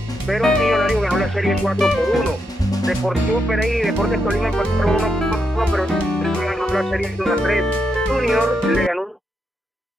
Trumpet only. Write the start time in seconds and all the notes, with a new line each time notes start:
3.96 A#4
4.19 D4
4.31 F4
4.52 A#4
4.65 C5
4.85 B4
4.99 A4
5.20 G4
5.33 G4
5.55 A4
5.68 G4
5.89 G4
6.02 F#4
6.23 G4
6.35 B4
6.57 B4
7.25 C5
7.39 D5
7.94 C5
8.07 C5
8.28 D5
8.61 D5
8.75 C5